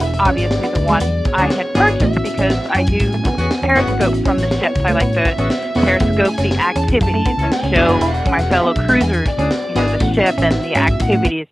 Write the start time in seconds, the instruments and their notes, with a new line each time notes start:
Already playing: fm electric piano B3 D4 F#4 G#4
0.00 fingered electric bass E1, clean electric guitar E4, lead electric guitar E5, closed hi-hat
0.13 muted clean electric guitar stroke, closed hi-hat
0.25 clean electric guitar C#4, lead electric guitar D5, kick, closed hi-hat
0.38 fingered electric bass G#1, snare, closed hi-hat
0.51 snare
0.63 clean electric guitar B3, snare, closed hi-hat
0.75 fingered electric bass D2, muted clean electric guitar stroke, kick, closed hi-hat
0.88 clean electric guitar G#3, snare, closed hi-hat
1.00 fingered electric bass E2, clean electric guitar B3, closed hi-hat
1.25 lead electric guitar C#5, muted clean electric guitar stroke, kick, closed hi-hat
1.37 fingered electric bass D2, horn section E3 D4 G#4, clean electric guitar C#4, closed hi-hat
1.50 snare
1.75 fingered electric bass G#1, horn section E3 D4 G#4, fm electric piano B3 D4 F#4 B4, clean electric guitar B3, closed hi-hat
1.88 closed hi-hat
2.00 fingered electric bass A1, clean electric guitar A3, fm electric piano B3 C#4 E4 F#4, lead electric guitar E5, kick, closed hi-hat
2.13 closed hi-hat
2.25 muted clean electric guitar stroke, closed hi-hat
2.38 fingered electric bass A1, clean electric guitar C#4, closed hi-hat
2.50 snare
2.63 snare
2.70 lead electric guitar G5
2.75 fingered electric bass F#2, clean electric guitar C#4, closed hi-hat
2.80 lead electric guitar G#5
2.87 kick, closed hi-hat
3.00 fingered electric bass A2, muted clean electric guitar stroke, kick, closed hi-hat
3.13 clean electric guitar A3, closed hi-hat
3.25 clean electric guitar B3, kick, snare, closed hi-hat
3.38 fingered electric bass E2, horn section C#3 B3 F#4, closed hi-hat
3.51 snare
3.62 fingered electric bass E2, clean electric guitar C#4, closed hi-hat
3.75 fingered electric bass F#1, horn section C#3 B3 F#4, fm electric piano B3 C#4 E4 F#4, muted clean electric guitar stroke, closed hi-hat
3.80 lead electric guitar F#5
3.87 fingered electric bass G#1, clean electric guitar B3, closed hi-hat
3.99 fingered electric bass A1, clean electric guitar A3, fm electric piano B3 C#4 E4 F#4, closed hi-hat
4.04 lead electric guitar E5
4.13 muted clean electric guitar stroke, closed hi-hat
4.25 clean electric guitar C#4, lead electric guitar C#5, kick, closed hi-hat
4.38 fingered electric bass A1, snare, closed hi-hat
4.51 snare
4.63 clean electric guitar B3, closed hi-hat
4.75 fingered electric bass C#2, muted clean electric guitar stroke, kick, closed hi-hat
4.88 clean electric guitar A3, closed hi-hat
5.00 fingered electric bass A2, clean electric guitar B3, kick, closed hi-hat
5.13 closed hi-hat
5.25 lead electric guitar E5, muted clean electric guitar stroke, kick, snare, closed hi-hat
5.38 fingered electric bass A1, horn section C#3 B3 F#4, clean electric guitar C#4, closed hi-hat
5.50 snare
5.63 closed hi-hat
5.75 fingered electric bass E1, horn section C#3 B3 F#4, fm electric piano B3 C#4 E4 G#4, clean electric guitar B3, open hi-hat
5.87 closed hi-hat
6.00 fingered electric bass F#1, fm electric piano A3 C#4 E4 G#4, clean electric guitar B3, lead electric guitar E5, kick, closed hi-hat
6.13 closed hi-hat
6.25 lead electric guitar G#5, muted clean electric guitar stroke, closed hi-hat
6.38 fingered electric bass F#1, clean electric guitar C#4, snare, closed hi-hat
6.51 snare
6.64 closed hi-hat
6.75 fingered electric bass E2, clean electric guitar C#4, lead electric guitar A5, closed hi-hat
6.88 kick, closed hi-hat
7.01 fingered electric bass F#2, lead electric guitar A5, muted clean electric guitar stroke, kick, closed hi-hat
7.14 clean electric guitar A3
7.26 clean electric guitar B3, kick, closed hi-hat
7.38 fingered electric bass C#2, horn section E3 C#4 A4, closed hi-hat
7.52 lead electric guitar G#5, snare
7.63 fingered electric bass C#2, clean electric guitar C#4, closed hi-hat
7.75 fingered electric bass E1, horn section E3 D4 G#4, fm electric piano B3 D4 F#4 G#4, muted clean electric guitar stroke, kick, crash
7.88 fingered electric bass F#1, clean electric guitar B3, closed hi-hat
8.00 fingered electric bass E1, clean electric guitar E4, lead electric guitar F#5, closed hi-hat
8.14 muted clean electric guitar stroke, closed hi-hat
8.26 clean electric guitar C#4, kick, closed hi-hat
8.38 fingered electric bass E1, snare, closed hi-hat
8.51 lead electric guitar E5, snare
8.64 clean electric guitar B3
8.76 fingered electric bass B1, muted clean electric guitar stroke, kick, closed hi-hat
8.88 clean electric guitar G#3, snare, closed hi-hat
9.01 fingered electric bass E2, clean electric guitar B3, lead electric guitar G#5, closed hi-hat
9.13 closed hi-hat
9.26 lead electric guitar D5, muted clean electric guitar stroke, kick, closed hi-hat
9.38 fingered electric bass D2, horn section E3 D4 G#4, clean electric guitar C#4, closed hi-hat
9.51 snare
9.75 fingered electric bass G#1, horn section E3 D4 G#4, fm electric piano B3 D4 F#4 B4, clean electric guitar B3, closed hi-hat
9.88 closed hi-hat
10.00 fingered electric bass A1, clean electric guitar A3, fm electric piano B3 C#4 E4 F#4, lead electric guitar F#5, kick, closed hi-hat
10.14 closed hi-hat
10.19 lead electric guitar D#5
10.26 lead electric guitar E5, muted clean electric guitar stroke, closed hi-hat
10.38 fingered electric bass A1, clean electric guitar C#4, closed hi-hat
10.51 snare
10.63 closed hi-hat
10.75 fingered electric bass G#2, clean electric guitar C#4, lead electric guitar E5, closed hi-hat
10.87 kick, closed hi-hat
11.00 fingered electric bass A2, lead electric guitar F#5, muted clean electric guitar stroke, kick, closed hi-hat
11.12 clean electric guitar A3, closed hi-hat
11.25 clean electric guitar B3, lead electric guitar E5, kick, snare, closed hi-hat